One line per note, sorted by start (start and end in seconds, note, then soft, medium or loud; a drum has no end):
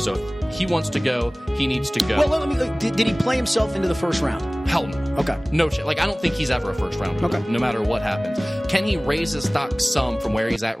0.00 1.44 G#3 medium
0.00 1.44 B3 medium
0.00 0.15 F#4 loud
0.00 7.81 D#5 medium
0.00 closed hi-hat soft
0.15 0.36 G#1 medium
0.15 0.40 G#4 medium
0.15 kick medium
0.15 closed hi-hat loud
0.28 closed hi-hat medium
0.41 0.52 G#1 medium
0.41 1.17 D#4 medium
0.41 kick loud
0.41 closed hi-hat medium
0.55 0.65 G#1 loud
0.55 closed hi-hat soft
0.68 0.89 G#1 medium
0.68 closed hi-hat loud
0.81 closed hi-hat medium
0.94 1.05 G#2 loud
0.94 snare loud
0.94 closed hi-hat medium
1.08 closed hi-hat soft
1.21 1.32 G#1 medium
1.21 kick loud
1.21 closed hi-hat loud
1.35 closed hi-hat medium
1.47 1.69 C#2 loud
1.47 5.68 C#3 medium
1.47 5.68 C#4 medium
1.47 5.68 E4 medium
1.47 2.02 G#4 loud
1.47 5.68 G#4 medium
1.47 kick loud
1.47 closed hi-hat medium
1.61 closed hi-hat soft
1.74 1.85 C#2 medium
1.74 closed hi-hat medium
1.87 closed hi-hat medium
2.00 2.22 C#2 medium
2.00 2.55 F#4 loud
2.00 snare loud
2.00 closed hi-hat medium
2.14 closed hi-hat soft
2.27 2.48 C#2 medium
2.27 kick loud
2.27 closed hi-hat medium
2.41 closed hi-hat medium
2.53 2.64 C#2 medium
2.53 2.79 E4 loud
2.53 kick loud
2.53 closed hi-hat medium
2.67 2.78 C#2 loud
2.67 closed hi-hat soft
2.80 3.02 C#2 medium
2.80 3.05 E4 loud
2.80 closed hi-hat loud
2.94 closed hi-hat medium
3.06 3.18 G#1 medium
3.06 3.61 E4 loud
3.06 snare loud
3.06 closed hi-hat medium
3.20 closed hi-hat soft
3.33 3.44 C#2 medium
3.33 closed hi-hat medium
3.47 closed hi-hat medium
3.59 3.81 C#2 loud
3.59 3.87 C#4 loud
3.59 kick loud
3.59 closed hi-hat medium
3.73 closed hi-hat soft
3.86 3.97 C#2 medium
3.86 4.41 E4 loud
3.86 closed hi-hat medium
4.00 closed hi-hat soft
4.13 4.34 C#2 medium
4.13 snare loud
4.13 closed hi-hat soft
4.26 closed hi-hat soft
4.39 4.61 C#2 medium
4.39 4.65 F#4 loud
4.39 kick medium
4.39 closed hi-hat medium
4.53 closed hi-hat soft
4.66 4.77 C#2 medium
4.66 5.42 C#4 medium
4.66 kick loud
4.66 closed hi-hat medium
4.79 4.90 C#2 loud
4.79 closed hi-hat soft
4.93 5.14 C#2 medium
4.93 closed hi-hat loud
5.06 closed hi-hat medium
5.19 5.41 G#1 medium
5.19 snare loud
5.19 closed hi-hat soft
5.33 closed hi-hat soft
5.46 5.67 C#2 medium
5.46 kick loud
5.46 closed hi-hat medium
5.59 closed hi-hat medium
5.72 5.94 G#1 medium
5.72 9.93 G#3 medium
5.72 9.93 B3 medium
5.72 6.22 C#5 loud
5.72 kick loud
5.72 closed hi-hat soft
5.86 closed hi-hat soft
5.99 6.10 G#1 medium
5.99 closed hi-hat medium
6.12 closed hi-hat medium
6.25 6.47 G#1 medium
6.25 6.54 B4 loud
6.25 snare loud
6.25 closed hi-hat soft
6.39 closed hi-hat soft
6.52 6.73 G#1 medium
6.52 6.78 A#4 loud
6.52 kick loud
6.52 closed hi-hat medium
6.65 closed hi-hat soft
6.78 6.89 G#1 medium
6.78 7.03 G#4 loud
6.78 kick loud
6.78 closed hi-hat soft
6.92 7.03 G#1 loud
6.92 closed hi-hat soft
7.05 7.26 G#1 medium
7.05 7.30 G#4 medium
7.05 closed hi-hat medium
7.19 closed hi-hat soft
7.32 7.42 G#2 loud
7.32 7.86 G#4 loud
7.32 snare loud
7.32 closed hi-hat soft
7.45 closed hi-hat soft
7.58 7.69 G#1 medium
7.58 closed hi-hat medium
7.71 closed hi-hat soft
7.84 8.06 G#1 loud
7.84 10.56 C#4 loud
7.84 8.40 D#5 loud
7.84 kick loud
7.84 closed hi-hat medium
7.98 closed hi-hat soft
8.11 8.22 G#1 medium
8.11 closed hi-hat medium
8.25 closed hi-hat soft
8.38 8.59 G#1 medium
8.38 8.93 C#5 loud
8.38 snare loud
8.38 closed hi-hat soft
8.51 closed hi-hat soft
8.64 8.86 G#1 medium
8.64 kick medium
8.64 closed hi-hat medium
8.78 closed hi-hat soft
8.90 9.01 G#1 medium
8.90 9.17 B4 loud
8.90 kick loud
8.90 closed hi-hat soft
9.04 9.15 G#1 loud
9.04 closed hi-hat soft
9.18 9.39 G#1 medium
9.18 9.30 B4 loud
9.18 closed hi-hat medium
9.31 closed hi-hat soft
9.44 9.55 G#2 loud
9.44 9.94 B4 loud
9.44 snare loud
9.44 closed hi-hat soft
9.57 closed hi-hat soft
9.71 9.82 G#1 medium
9.71 kick loud
9.71 closed hi-hat medium
9.84 closed hi-hat soft
9.97 10.18 A#1 loud
9.97 10.56 A#3 medium
9.97 10.56 E4 loud
9.97 10.52 C#5 loud
9.97 kick loud
9.97 closed hi-hat medium
10.10 closed hi-hat soft
10.24 10.34 A#1 medium
10.24 closed hi-hat medium
10.37 closed hi-hat soft
10.50 10.56 A#1 medium
10.50 10.56 A#4 loud
10.50 snare loud
10.50 closed hi-hat medium